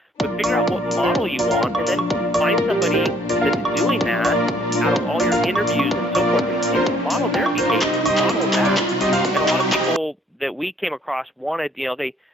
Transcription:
0.20 string section A#2 F3 D4, supersaw synth F4 A#4 D5, grand piano D5, kick, riser
0.44 supersaw synth F4 A#4 D5, grand piano D5, open hi-hat, high woodblock
0.68 kick
0.91 open hi-hat
1.03 supersaw synth F4 A#4 C5, grand piano C5, digital synth lead D5
1.15 kick
1.39 supersaw synth F4 A#4 D5, grand piano D5, open hi-hat
1.51 supersaw synth F4 A#4 F5, grand piano F5, open hi-hat
1.63 kick
1.75 supersaw synth F4 A#4 D5, grand piano D5, high woodblock
1.87 open hi-hat
1.99 high woodblock
2.10 supersaw synth F4 A#4 D5, grand piano D5, kick
2.34 supersaw synth F4 A#4 D5, grand piano D5, open hi-hat, high woodblock
2.58 digital synth lead A#4, kick
2.70 digital synth lead G4
2.82 open hi-hat
2.93 supersaw synth F4 A#4 C5, digital synth lead G4, grand piano C5
3.05 digital synth lead G4, kick
3.29 supersaw synth F4 A#4 D5, grand piano D5, open hi-hat
3.41 supersaw synth F4 A#4 F5, grand piano F5
3.53 kick
3.65 supersaw synth F4 A#4 D5, grand piano D5, high woodblock
3.77 open hi-hat
3.89 high woodblock
4.01 supersaw synth F4 A#4 D5, grand piano D5, kick
4.25 supersaw synth F4 A#4 D5, grand piano D5, open hi-hat, high woodblock
4.48 kick
4.72 open hi-hat
4.84 supersaw synth F4 A#4 C5, grand piano C5
4.96 kick
5.20 supersaw synth F4 A#4 D5, grand piano D5, open hi-hat
5.32 supersaw synth F4 A#4 F5, grand piano F5, open hi-hat
5.44 kick
5.55 supersaw synth F4 A#4 D5, grand piano D5, high woodblock
5.67 open hi-hat
5.79 high woodblock
5.91 supersaw synth F4 A#4 D5, grand piano D5, kick
6.15 supersaw synth F4 A#4 D5, grand piano D5, open hi-hat, high woodblock
6.39 kick
6.63 open hi-hat
6.75 supersaw synth F4 A#4 C5, grand piano C5
6.86 kick
7.10 open hi-hat
7.34 supersaw synth F4 A#4 G5, grand piano G5, kick
7.46 high woodblock
7.58 supersaw synth F4 A#4 C5, grand piano C5, open hi-hat
7.70 high woodblock
7.81 string section C3 G3 D#4, supersaw synth G4 C5 D#5, grand piano D#5, kick, clap, closed hi-hat
7.94 closed hi-hat
8.05 supersaw synth G4 C5 D#5, grand piano D#5, open hi-hat, high woodblock
8.17 clap, closed hi-hat
8.29 kick, closed hi-hat
8.41 closed hi-hat
8.53 clap, open hi-hat
8.65 supersaw synth G4 C5 D5, digital synth lead D5, grand piano D5, closed hi-hat
8.77 kick, clap, closed hi-hat
8.89 closed hi-hat
9.01 supersaw synth G4 C5 D#5, grand piano D#5, open hi-hat
9.13 supersaw synth G4 C5 F5, grand piano F5, open hi-hat
9.25 kick, closed hi-hat
9.36 supersaw synth G4 C5 D#5, grand piano D#5, closed hi-hat, high woodblock
9.48 clap, open hi-hat
9.60 closed hi-hat, high woodblock
9.72 string section F3, supersaw synth G4 C5 D#5, grand piano D#5, kick, clap, closed hi-hat
9.84 closed hi-hat

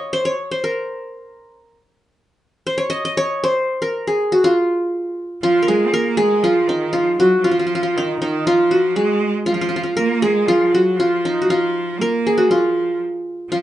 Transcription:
Already playing: qanun C#5 D#5 F5
0.13 qanun C5
0.25 qanun C#5
0.51 qanun C5
0.64 qanun A#4
2.67 qanun C5
2.78 qanun C#5
2.90 qanun D#5
3.05 qanun D#5
3.17 qanun C#5
3.44 qanun C5
3.82 qanun A#4
4.07 qanun G#4
4.32 qanun F#4
4.44 qanun F4
5.42 cello F3, qanun F4
5.62 qanun A#4
5.68 cello G#3, qanun G#4
5.87 cello C4
5.92 cello A#3, qanun A#4
6.17 cello G#3, qanun G#4
6.43 cello F3, qanun F4
6.68 cello D#3, qanun D#4
6.93 cello F3, qanun F4
7.18 cello F#3, qanun F#4
7.38 cello F#3
7.43 cello F3, qanun F4
7.51 qanun F4
7.59 qanun F4
7.67 qanun F4
7.75 qanun F4
7.83 qanun F4
7.96 cello D#3, qanun D#4
8.21 cello D#3, qanun D#4
8.46 cello F3, qanun F4
8.71 qanun F#4
8.96 cello G#3, qanun G#4
9.46 cello F3, qanun F4
9.54 qanun F4
9.61 qanun F4
9.69 qanun F4
9.76 qanun F4
9.83 qanun F4
9.97 cello A#3, qanun A#4
10.22 cello G#3, qanun G#4
10.47 cello F3, qanun F4
10.72 cello F#3, qanun F#4
10.96 cello F3, qanun F4
11.25 qanun D#4
11.42 qanun F#4
11.48 cello F3, qanun F4
11.99 cello A#3, qanun A#4
12.27 qanun G#4
12.38 qanun F#4
12.49 cello F3, qanun F4
13.51 cello F3, qanun F4

